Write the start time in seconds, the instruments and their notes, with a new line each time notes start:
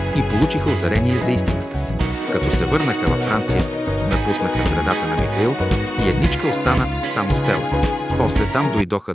Already playing: grand piano F#3 C#4 E4 G#4 A4 A#4 B4, string section F#3 B3 E4 G#4 G#5, clean electric guitar E4 G#4 B4
0.04 closed hi-hat, shaker
0.14 fingered electric bass F#1, muted clean electric guitar stroke, closed hi-hat, muted conga
0.30 clean electric guitar E4 G#4 B4, closed hi-hat, shaker
0.41 grand piano F#3 C#4 E4 G#4 B4, muted clean electric guitar stroke, kick, snare, clap, high conga, shaker
0.56 fingered electric bass F#1, muted clean electric guitar stroke, closed hi-hat, shaker
0.67 fingered electric bass F#2, clean electric guitar E4 G#4 B4, grand piano B4, closed hi-hat, shaker
0.82 muted clean electric guitar stroke, closed hi-hat, shaker
0.93 fingered electric bass F#2, grand piano C#5, muted clean electric guitar stroke, kick, closed hi-hat, muted conga, low conga, shaker
1.09 clean electric guitar E4 G#4 B4, closed hi-hat, shaker
1.20 grand piano F#3 C#4 E4 G#4 B4 D#5, muted clean electric guitar stroke, closed hi-hat, muted conga, low conga, shaker
1.35 fingered electric bass F#2, muted clean electric guitar stroke, closed hi-hat, shaker
1.47 fingered electric bass F#2, grand piano F#3 C#4 E4 G#4 C#5 E5, muted clean electric guitar stroke, kick, snare, clap, high conga, shaker
1.61 muted clean electric guitar stroke, closed hi-hat, shaker
1.74 fingered electric bass C#2, grand piano F#5, open hi-hat, shaker
1.87 fingered electric bass A#1, muted clean electric guitar stroke, closed hi-hat, high conga, shaker
1.99 fingered electric bass B1, string section B3 D#4 F#4 A#4 F#5, clean electric guitar D#4 F#4 A#4, kick, crash, muted conga, shaker
2.16 closed hi-hat, shaker
2.26 grand piano B2 B3 D#4 A#4 C#5, muted clean electric guitar stroke, closed hi-hat, shaker
2.41 fingered electric bass C#2, clean electric guitar D#4 F#4 A#4, closed hi-hat, shaker
2.53 fingered electric bass B1, muted clean electric guitar stroke, kick, snare, clap, high conga, shaker
2.67 muted clean electric guitar stroke, closed hi-hat, shaker
2.80 clean electric guitar D#4 F#4 A#4, closed hi-hat, shaker
2.94 muted clean electric guitar stroke, closed hi-hat, shaker
3.06 grand piano B2 B3 D#4 A#4 C#5, fingered electric bass B2, muted clean electric guitar stroke, kick, closed hi-hat, muted conga, low conga, shaker
3.21 clean electric guitar D#4 F#4 A#4, snare, closed hi-hat, shaker
3.32 muted clean electric guitar stroke, closed hi-hat, muted conga, low conga, shaker
3.48 fingered electric bass B1, grand piano B2 B3 D#4 A#4 C#5, muted clean electric guitar stroke, closed hi-hat, shaker
3.59 string section D#4 D#5, muted clean electric guitar stroke, kick, snare, clap, high conga, shaker
3.73 muted clean electric guitar stroke, closed hi-hat, shaker
3.86 fingered electric bass G1, grand piano B2 B3 D#4 A#4 C#5, closed hi-hat
4.00 muted clean electric guitar stroke, closed hi-hat, high conga, shaker
4.11 fingered electric bass G#1, string section G#3 B3 F#4 G#4 G#5, clean electric guitar D#4 F#4 B4, kick, closed hi-hat, muted conga, shaker
4.28 closed hi-hat, shaker
4.37 grand piano G#3 D#4 F#4 A#4 B4, muted clean electric guitar stroke, closed hi-hat, shaker
4.52 fingered electric bass B1, clean electric guitar D#4 F#4 B4, closed hi-hat, shaker
4.64 fingered electric bass D#2, muted clean electric guitar stroke, kick, snare, clap, high conga, shaker
4.78 muted clean electric guitar stroke, closed hi-hat, shaker
4.91 clean electric guitar D#4 F#4 B4, closed hi-hat, shaker
5.06 muted clean electric guitar stroke, closed hi-hat, shaker
5.17 fingered electric bass G#2, grand piano G#3 D#4 F#4 A#4 C#5, muted clean electric guitar stroke, kick, closed hi-hat, muted conga, low conga, shaker
5.32 clean electric guitar D#4 F#4 B4, closed hi-hat, shaker
5.43 string section F#4 F#5, muted clean electric guitar stroke, closed hi-hat, muted conga, shaker
5.59 fingered electric bass F#2, grand piano G#3 D#4 F#4 A#4 B4, muted clean electric guitar stroke, closed hi-hat, shaker
5.71 fingered electric bass G#2, muted clean electric guitar stroke, kick, snare, clap, high conga, shaker
5.85 muted clean electric guitar stroke, closed hi-hat, shaker
5.97 fingered electric bass G#1, grand piano G#3 D#4 F#4 A#4 B4, closed hi-hat
6.12 fingered electric bass C2, muted clean electric guitar stroke, closed hi-hat, high conga, shaker
6.24 fingered electric bass C#2, string section C#3 G#3 B3 F4 F5, clean electric guitar C#4 F4 B4, kick, closed hi-hat, muted conga, shaker
6.39 closed hi-hat, shaker
6.50 grand piano C#3 C#4 D#4 F4 B4, muted clean electric guitar stroke, closed hi-hat, shaker
6.65 fingered electric bass D#2, clean electric guitar C#4 F4 B4, closed hi-hat, shaker
6.77 fingered electric bass C#2, muted clean electric guitar stroke, kick, snare, clap, high conga, shaker
6.92 muted clean electric guitar stroke, closed hi-hat, shaker
7.03 clean electric guitar C#4 F4 B4, closed hi-hat, shaker
7.18 muted clean electric guitar stroke, closed hi-hat, shaker
7.29 grand piano C#3 C#4 D#4 F4 B4, fingered electric bass C#3, string section G#4 G#5, muted clean electric guitar stroke, kick, closed hi-hat, muted conga, low conga, shaker
7.45 clean electric guitar C#4 F4 B4, snare, closed hi-hat, shaker
7.56 muted clean electric guitar stroke, closed hi-hat, muted conga, low conga, shaker
7.72 fingered electric bass C#2, grand piano C#3 C#4 D#4 F4 B4, muted clean electric guitar stroke, closed hi-hat, shaker
7.83 muted clean electric guitar stroke, kick, snare, clap, high conga, shaker
7.96 muted clean electric guitar stroke, closed hi-hat, shaker
8.10 fingered electric bass F1, grand piano C#3 C#4 D#4 F4 B4, closed hi-hat
8.23 muted clean electric guitar stroke, closed hi-hat, high conga, shaker
8.35 fingered electric bass F#1, string section F#3 C#4 E4 A#4 A#5, clean electric guitar C#4 E4 A#4, kick, closed hi-hat, muted conga, shaker
8.51 closed hi-hat, shaker
8.62 grand piano F#3 C#4 E4 G#4 A#4, muted clean electric guitar stroke, closed hi-hat, muted conga, shaker
8.77 fingered electric bass G#1, clean electric guitar C#4 E4 A#4, shaker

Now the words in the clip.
и получиха озарение за истината. Като се върнаха във Франция, напуснаха средата на Михаил и едничка остана само Стела. После там дойдоха